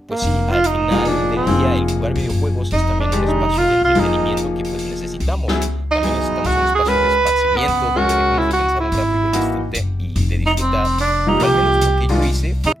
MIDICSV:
0, 0, Header, 1, 6, 480
1, 0, Start_track
1, 0, Tempo, 413793
1, 262, Time_signature, 3, 2, 24, 8
1, 14761, End_track
2, 0, Start_track
2, 0, Title_t, "Tenor saxophone"
2, 0, Program_c, 0, 66
2, 121, Note_on_c, 0, 58, 75
2, 594, Note_on_c, 0, 65, 87
2, 612, Note_off_c, 0, 58, 0
2, 767, Note_on_c, 0, 63, 77
2, 784, Note_off_c, 0, 65, 0
2, 1258, Note_on_c, 0, 62, 77
2, 1275, Note_off_c, 0, 63, 0
2, 1561, Note_off_c, 0, 62, 0
2, 1575, Note_on_c, 0, 60, 70
2, 2156, Note_off_c, 0, 60, 0
2, 3163, Note_on_c, 0, 63, 75
2, 3453, Note_off_c, 0, 63, 0
2, 3480, Note_on_c, 0, 62, 73
2, 3767, Note_off_c, 0, 62, 0
2, 3767, Note_on_c, 0, 62, 56
2, 3810, Note_on_c, 0, 63, 77
2, 3828, Note_off_c, 0, 62, 0
2, 4149, Note_on_c, 0, 65, 86
2, 4166, Note_off_c, 0, 63, 0
2, 4449, Note_off_c, 0, 65, 0
2, 4460, Note_on_c, 0, 65, 78
2, 4632, Note_on_c, 0, 63, 83
2, 4649, Note_off_c, 0, 65, 0
2, 5091, Note_off_c, 0, 63, 0
2, 6857, Note_on_c, 0, 63, 78
2, 7498, Note_on_c, 0, 66, 90
2, 7516, Note_off_c, 0, 63, 0
2, 7806, Note_off_c, 0, 66, 0
2, 7828, Note_on_c, 0, 68, 87
2, 7986, Note_on_c, 0, 71, 92
2, 8003, Note_off_c, 0, 68, 0
2, 8784, Note_on_c, 0, 59, 78
2, 8801, Note_off_c, 0, 71, 0
2, 9253, Note_on_c, 0, 66, 89
2, 9271, Note_off_c, 0, 59, 0
2, 9730, Note_on_c, 0, 64, 81
2, 9747, Note_off_c, 0, 66, 0
2, 9882, Note_off_c, 0, 64, 0
2, 9896, Note_on_c, 0, 66, 82
2, 10184, Note_off_c, 0, 66, 0
2, 10206, Note_on_c, 0, 64, 76
2, 11273, Note_off_c, 0, 64, 0
2, 12136, Note_on_c, 0, 63, 70
2, 12203, Note_off_c, 0, 63, 0
2, 12294, Note_on_c, 0, 60, 71
2, 12730, Note_off_c, 0, 60, 0
2, 12767, Note_on_c, 0, 62, 80
2, 13091, Note_on_c, 0, 63, 81
2, 13108, Note_off_c, 0, 62, 0
2, 13260, Note_on_c, 0, 67, 96
2, 13277, Note_off_c, 0, 63, 0
2, 14044, Note_off_c, 0, 67, 0
2, 14692, Note_on_c, 0, 63, 92
2, 14761, Note_off_c, 0, 63, 0
2, 14761, End_track
3, 0, Start_track
3, 0, Title_t, "Grand piano"
3, 0, Program_c, 1, 0
3, 1054, Note_on_c, 1, 53, 60
3, 1065, Note_on_c, 1, 58, 51
3, 1069, Note_on_c, 1, 63, 58
3, 1073, Note_on_c, 1, 68, 66
3, 1667, Note_off_c, 1, 53, 0
3, 1672, Note_off_c, 1, 58, 0
3, 1674, Note_off_c, 1, 63, 0
3, 1676, Note_off_c, 1, 68, 0
3, 1705, Note_on_c, 1, 53, 49
3, 1708, Note_on_c, 1, 58, 46
3, 1712, Note_on_c, 1, 63, 46
3, 1717, Note_on_c, 1, 68, 54
3, 3050, Note_off_c, 1, 53, 0
3, 3052, Note_off_c, 1, 58, 0
3, 3054, Note_off_c, 1, 63, 0
3, 3057, Note_off_c, 1, 68, 0
3, 3625, Note_on_c, 1, 51, 54
3, 3629, Note_on_c, 1, 56, 54
3, 3635, Note_on_c, 1, 62, 52
3, 3638, Note_on_c, 1, 67, 61
3, 3915, Note_off_c, 1, 51, 0
3, 3917, Note_off_c, 1, 56, 0
3, 3920, Note_off_c, 1, 62, 0
3, 3921, Note_off_c, 1, 67, 0
3, 4583, Note_on_c, 1, 53, 61
3, 4591, Note_on_c, 1, 58, 55
3, 4599, Note_on_c, 1, 63, 52
3, 4604, Note_on_c, 1, 68, 58
3, 5932, Note_off_c, 1, 53, 0
3, 5936, Note_off_c, 1, 58, 0
3, 5940, Note_off_c, 1, 63, 0
3, 5942, Note_off_c, 1, 68, 0
3, 6356, Note_on_c, 1, 54, 61
3, 6357, Note_on_c, 1, 59, 53
3, 6368, Note_on_c, 1, 64, 53
3, 6374, Note_on_c, 1, 68, 64
3, 6497, Note_off_c, 1, 54, 0
3, 6498, Note_off_c, 1, 59, 0
3, 6503, Note_off_c, 1, 64, 0
3, 6506, Note_off_c, 1, 68, 0
3, 6991, Note_on_c, 1, 54, 46
3, 6999, Note_on_c, 1, 59, 40
3, 7000, Note_on_c, 1, 52, 43
3, 7006, Note_on_c, 1, 68, 52
3, 7729, Note_off_c, 1, 54, 0
3, 7733, Note_off_c, 1, 52, 0
3, 7733, Note_off_c, 1, 59, 0
3, 7736, Note_off_c, 1, 68, 0
3, 7952, Note_on_c, 1, 56, 52
3, 7958, Note_on_c, 1, 61, 45
3, 7963, Note_on_c, 1, 66, 43
3, 7971, Note_on_c, 1, 70, 55
3, 8241, Note_off_c, 1, 56, 0
3, 8244, Note_off_c, 1, 61, 0
3, 8247, Note_off_c, 1, 66, 0
3, 8251, Note_off_c, 1, 70, 0
3, 9230, Note_on_c, 1, 56, 54
3, 9236, Note_on_c, 1, 61, 56
3, 9244, Note_on_c, 1, 66, 51
3, 9249, Note_on_c, 1, 70, 60
3, 9840, Note_off_c, 1, 56, 0
3, 9843, Note_off_c, 1, 61, 0
3, 9847, Note_off_c, 1, 66, 0
3, 9850, Note_off_c, 1, 70, 0
3, 10821, Note_on_c, 1, 52, 51
3, 10822, Note_on_c, 1, 58, 47
3, 10825, Note_on_c, 1, 63, 52
3, 10836, Note_on_c, 1, 66, 63
3, 11116, Note_off_c, 1, 52, 0
3, 11117, Note_off_c, 1, 58, 0
3, 11118, Note_off_c, 1, 63, 0
3, 11124, Note_off_c, 1, 66, 0
3, 13068, Note_on_c, 1, 53, 48
3, 13076, Note_on_c, 1, 58, 46
3, 13081, Note_on_c, 1, 63, 49
3, 13085, Note_on_c, 1, 67, 57
3, 13676, Note_off_c, 1, 53, 0
3, 13679, Note_off_c, 1, 58, 0
3, 13682, Note_off_c, 1, 63, 0
3, 13684, Note_off_c, 1, 67, 0
3, 14027, Note_on_c, 1, 51, 62
3, 14029, Note_on_c, 1, 56, 57
3, 14035, Note_on_c, 1, 62, 57
3, 14039, Note_on_c, 1, 65, 68
3, 14171, Note_off_c, 1, 51, 0
3, 14172, Note_off_c, 1, 56, 0
3, 14175, Note_off_c, 1, 62, 0
3, 14177, Note_off_c, 1, 65, 0
3, 14761, End_track
4, 0, Start_track
4, 0, Title_t, "Upright bass"
4, 0, Program_c, 2, 32
4, 256, Note_on_c, 2, 29, 68
4, 1654, Note_off_c, 2, 29, 0
4, 1703, Note_on_c, 2, 29, 76
4, 2618, Note_off_c, 2, 29, 0
4, 2668, Note_on_c, 2, 30, 64
4, 3114, Note_off_c, 2, 30, 0
4, 3155, Note_on_c, 2, 29, 76
4, 4225, Note_off_c, 2, 29, 0
4, 4271, Note_on_c, 2, 34, 53
4, 4418, Note_off_c, 2, 34, 0
4, 4425, Note_on_c, 2, 36, 63
4, 4575, Note_off_c, 2, 36, 0
4, 4593, Note_on_c, 2, 29, 71
4, 5986, Note_off_c, 2, 29, 0
4, 6033, Note_on_c, 2, 37, 73
4, 7268, Note_off_c, 2, 37, 0
4, 7477, Note_on_c, 2, 37, 76
4, 8870, Note_off_c, 2, 37, 0
4, 8911, Note_on_c, 2, 37, 81
4, 10306, Note_off_c, 2, 37, 0
4, 10346, Note_on_c, 2, 32, 74
4, 11263, Note_off_c, 2, 32, 0
4, 11301, Note_on_c, 2, 30, 65
4, 11753, Note_off_c, 2, 30, 0
4, 11782, Note_on_c, 2, 29, 81
4, 13178, Note_off_c, 2, 29, 0
4, 13233, Note_on_c, 2, 36, 80
4, 14621, Note_off_c, 2, 36, 0
4, 14664, Note_on_c, 2, 41, 85
4, 14761, Note_off_c, 2, 41, 0
4, 14761, End_track
5, 0, Start_track
5, 0, Title_t, "Muted upright bass strokes"
5, 7320, Note_on_c, 9, 29, 35
5, 7436, Note_off_c, 9, 29, 0
5, 14761, End_track
6, 0, Start_track
6, 0, Title_t, "Drums"
6, 265, Note_on_c, 9, 46, 36
6, 381, Note_off_c, 9, 46, 0
6, 740, Note_on_c, 9, 42, 41
6, 856, Note_off_c, 9, 42, 0
6, 1061, Note_on_c, 9, 46, 28
6, 1177, Note_off_c, 9, 46, 0
6, 1218, Note_on_c, 9, 46, 35
6, 1334, Note_off_c, 9, 46, 0
6, 1702, Note_on_c, 9, 46, 33
6, 1818, Note_off_c, 9, 46, 0
6, 2182, Note_on_c, 9, 42, 39
6, 2298, Note_off_c, 9, 42, 0
6, 2498, Note_on_c, 9, 46, 32
6, 2504, Note_on_c, 9, 36, 45
6, 2614, Note_off_c, 9, 46, 0
6, 2620, Note_off_c, 9, 36, 0
6, 2661, Note_on_c, 9, 46, 37
6, 2777, Note_off_c, 9, 46, 0
6, 3138, Note_on_c, 9, 46, 34
6, 3254, Note_off_c, 9, 46, 0
6, 3617, Note_on_c, 9, 42, 42
6, 3733, Note_off_c, 9, 42, 0
6, 4100, Note_on_c, 9, 46, 36
6, 4216, Note_off_c, 9, 46, 0
6, 4582, Note_on_c, 9, 46, 37
6, 4698, Note_off_c, 9, 46, 0
6, 5068, Note_on_c, 9, 42, 40
6, 5184, Note_off_c, 9, 42, 0
6, 5387, Note_on_c, 9, 46, 32
6, 5503, Note_off_c, 9, 46, 0
6, 5551, Note_on_c, 9, 46, 35
6, 5667, Note_off_c, 9, 46, 0
6, 6034, Note_on_c, 9, 46, 36
6, 6150, Note_off_c, 9, 46, 0
6, 6357, Note_on_c, 9, 38, 44
6, 6473, Note_off_c, 9, 38, 0
6, 6512, Note_on_c, 9, 42, 43
6, 6628, Note_off_c, 9, 42, 0
6, 6992, Note_on_c, 9, 46, 35
6, 7108, Note_off_c, 9, 46, 0
6, 7473, Note_on_c, 9, 46, 38
6, 7589, Note_off_c, 9, 46, 0
6, 7953, Note_on_c, 9, 46, 35
6, 8069, Note_off_c, 9, 46, 0
6, 8424, Note_on_c, 9, 42, 44
6, 8540, Note_off_c, 9, 42, 0
6, 8906, Note_on_c, 9, 46, 37
6, 9022, Note_off_c, 9, 46, 0
6, 9382, Note_on_c, 9, 42, 43
6, 9498, Note_off_c, 9, 42, 0
6, 9866, Note_on_c, 9, 46, 35
6, 9982, Note_off_c, 9, 46, 0
6, 10344, Note_on_c, 9, 46, 36
6, 10460, Note_off_c, 9, 46, 0
6, 10824, Note_on_c, 9, 42, 46
6, 10940, Note_off_c, 9, 42, 0
6, 11305, Note_on_c, 9, 42, 46
6, 11421, Note_off_c, 9, 42, 0
6, 11780, Note_on_c, 9, 46, 39
6, 11896, Note_off_c, 9, 46, 0
6, 12261, Note_on_c, 9, 42, 50
6, 12377, Note_off_c, 9, 42, 0
6, 12582, Note_on_c, 9, 46, 35
6, 12698, Note_off_c, 9, 46, 0
6, 12738, Note_on_c, 9, 46, 40
6, 12854, Note_off_c, 9, 46, 0
6, 13220, Note_on_c, 9, 46, 41
6, 13336, Note_off_c, 9, 46, 0
6, 13701, Note_on_c, 9, 42, 51
6, 13817, Note_off_c, 9, 42, 0
6, 14020, Note_on_c, 9, 46, 34
6, 14136, Note_off_c, 9, 46, 0
6, 14176, Note_on_c, 9, 46, 38
6, 14292, Note_off_c, 9, 46, 0
6, 14656, Note_on_c, 9, 46, 40
6, 14761, Note_off_c, 9, 46, 0
6, 14761, End_track
0, 0, End_of_file